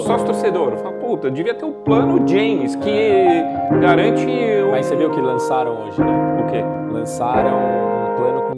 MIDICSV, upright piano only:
0, 0, Header, 1, 2, 480
1, 0, Start_track
1, 0, Key_signature, -3, "major"
1, 0, Tempo, 909091
1, 45, Time_signature, 4, 2, 24, 8
1, 4504, End_track
2, 0, Start_track
2, 0, Title_t, "Upright piano"
2, 0, Program_c, 0, 0
2, 0, Control_c, 0, 64, 127
2, 0, Note_on_c, 0, 60, 49
2, 29, Note_on_c, 0, 56, 72
2, 41, Note_on_c, 0, 65, 60
2, 51, Control_c, 0, 64, 0
2, 55, Note_off_c, 0, 60, 0
2, 55, Note_on_c, 0, 70, 63
2, 68, Note_on_c, 0, 72, 73
2, 142, Control_c, 0, 64, 127
2, 977, Note_off_c, 0, 56, 0
2, 984, Note_off_c, 0, 65, 0
2, 985, Note_on_c, 0, 49, 67
2, 991, Note_off_c, 0, 70, 0
2, 997, Note_off_c, 0, 72, 0
2, 998, Note_on_c, 0, 61, 58
2, 1011, Note_on_c, 0, 65, 61
2, 1012, Control_c, 0, 64, 0
2, 1023, Note_on_c, 0, 69, 56
2, 1057, Note_off_c, 0, 69, 0
2, 1058, Note_on_c, 0, 70, 73
2, 1106, Control_c, 0, 64, 127
2, 1484, Note_on_c, 0, 73, 58
2, 1626, Note_off_c, 0, 73, 0
2, 1633, Note_on_c, 0, 77, 63
2, 1720, Note_off_c, 0, 77, 0
2, 1723, Note_on_c, 0, 79, 63
2, 1866, Note_off_c, 0, 79, 0
2, 1872, Note_on_c, 0, 77, 61
2, 1936, Note_off_c, 0, 49, 0
2, 1942, Note_off_c, 0, 61, 0
2, 1949, Note_off_c, 0, 65, 0
2, 1955, Note_on_c, 0, 51, 88
2, 1963, Note_on_c, 0, 60, 77
2, 1968, Note_on_c, 0, 65, 82
2, 1972, Control_c, 0, 64, 0
2, 1973, Note_off_c, 0, 70, 0
2, 1975, Note_on_c, 0, 67, 92
2, 2069, Control_c, 0, 64, 127
2, 2101, Note_off_c, 0, 77, 0
2, 2799, Note_off_c, 0, 51, 0
2, 2804, Note_off_c, 0, 60, 0
2, 2806, Note_off_c, 0, 65, 0
2, 2809, Note_off_c, 0, 67, 0
2, 3156, Note_on_c, 0, 51, 81
2, 3163, Note_on_c, 0, 60, 81
2, 3170, Note_on_c, 0, 65, 78
2, 3176, Note_on_c, 0, 70, 92
2, 3799, Note_off_c, 0, 51, 0
2, 3803, Note_off_c, 0, 60, 0
2, 3806, Note_off_c, 0, 65, 0
2, 3809, Note_off_c, 0, 70, 0
2, 3875, Note_on_c, 0, 56, 88
2, 3882, Note_on_c, 0, 65, 83
2, 3888, Note_on_c, 0, 70, 80
2, 3892, Control_c, 0, 64, 0
2, 3895, Note_on_c, 0, 72, 103
2, 3982, Control_c, 0, 64, 127
2, 4504, Note_off_c, 0, 56, 0
2, 4504, Note_off_c, 0, 65, 0
2, 4504, Note_off_c, 0, 70, 0
2, 4504, Note_off_c, 0, 72, 0
2, 4504, End_track
0, 0, End_of_file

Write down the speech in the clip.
sócio torcedor, fala, puta, devia ter o plano James, que é. garante. Um... Mas você viu que lançaram hoje, né? O quê? Lançaram um plano com